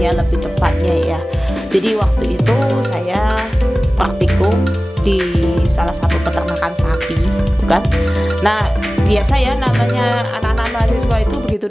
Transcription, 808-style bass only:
0.12 0.51 E1 medium
0.57 1.20 E2 medium
2.02 2.33 A1 medium
2.39 3.01 A2 medium
3.15 3.26 C2 loud
3.53 3.68 A1 medium
3.76 4.15 F1 medium
4.21 4.83 F2 medium
5.35 5.50 C2 medium
5.57 5.63 C2 loud
5.65 5.97 D1 loud
6.03 6.65 D2 medium
6.79 6.90 F1 loud
7.17 7.32 E1 medium
7.39 7.79 E1 medium
7.85 8.47 E2 medium
8.98 9.04 E2 loud
9.06 9.22 B1 loud
9.21 9.27 E1 loud
9.29 9.60 A1 medium
9.67 10.29 A2 medium
10.43 10.54 C2 loud
10.80 10.95 A1 medium
11.03 11.42 F1 medium
11.48 11.54 F2 medium

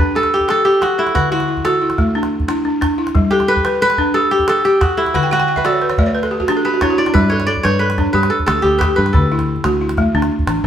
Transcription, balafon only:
0.00 0.32 D4 medium
0.00 0.32 A4 medium
0.15 0.47 G4 medium
0.48 0.64 G4 medium
0.48 0.97 A4 medium
0.65 0.80 G4 medium
0.81 1.15 G4 medium
0.98 1.32 A4 medium
1.15 1.48 D3 medium
1.32 1.47 E4 medium
1.48 1.80 E4 medium
1.65 1.98 F#4 medium
1.82 2.32 E4 medium
1.98 2.32 A3 medium
2.15 2.47 D4 medium
2.48 2.64 D4 medium
2.48 2.97 E4 medium
2.65 2.80 D4 medium
2.81 3.15 D4 medium
2.98 3.32 E4 medium
3.15 3.48 G3 medium
3.32 3.47 A4 medium
3.48 3.80 A4 medium
3.65 3.98 B4 medium
3.82 4.32 A4 medium
3.98 4.32 D4 medium
4.15 4.47 G4 medium
4.48 4.63 G4 medium
4.48 4.96 A4 medium
4.65 4.80 G4 medium
4.81 5.15 G4 medium
4.97 5.31 A4 medium
5.14 5.48 D3 medium
5.14 5.30 F#5 medium
5.23 5.38 G5 medium
5.31 5.47 F#5 medium
5.40 5.55 G5 medium
5.48 5.64 F#5 medium
5.56 5.72 E5 medium
5.64 5.98 F#4 medium
5.64 5.80 D5 medium
5.73 5.88 C#5 medium
5.82 5.97 B4 medium
5.90 6.05 C#5 medium
5.99 6.32 A3 medium
5.99 6.14 D5 medium
6.06 6.22 C#5 medium
6.15 6.30 B4 medium
6.23 6.39 A4 medium
6.31 6.47 G4 medium
6.40 6.56 F#4 medium
6.49 6.81 D4 medium
6.49 6.64 G4 medium
6.57 6.72 A4 medium
6.65 6.81 G4 medium
6.74 6.89 F#4 medium
6.82 7.06 D4 medium
6.82 6.97 E4 medium
6.90 7.06 F#4 medium
6.99 7.14 E4 medium
7.07 7.22 D4 medium
7.15 7.48 G3 medium
7.32 7.47 A4 medium
7.48 7.80 A4 medium
7.65 7.98 B4 medium
7.81 8.31 A4 medium
7.98 8.31 D4 medium
8.15 8.47 G4 medium
8.48 8.63 G4 medium
8.48 8.97 A4 medium
8.64 8.80 G4 medium
8.81 9.15 G4 medium
8.98 9.31 A4 medium
9.15 9.48 D3 medium
9.32 9.80 E4 medium
9.65 9.98 F#4 medium
9.81 10.31 E4 medium
9.98 10.31 A3 medium
10.15 10.46 D4 medium
10.48 10.63 D4 medium

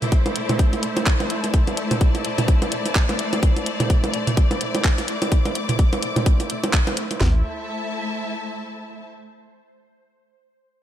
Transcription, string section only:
0.00 7.19 A3 medium
0.00 7.21 E4 medium
0.00 7.21 D5 medium
0.00 0.61 D6 medium
0.59 4.39 A5 medium
4.37 7.23 D6 medium
7.21 9.06 A3 medium
7.29 9.06 E4 medium
7.36 9.06 E5 medium
7.42 9.06 A5 medium

